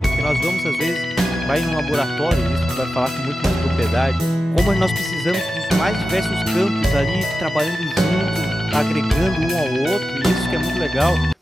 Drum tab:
HH |xxxxxx|xxxxxx|xxxxxx|xxxxxx|
SD |---o--|---o--|---o--|---o--|
BD |o-----|o--o--|o-----|o-----|

HH |xxxxxx|
SD |---o--|
BD |o-----|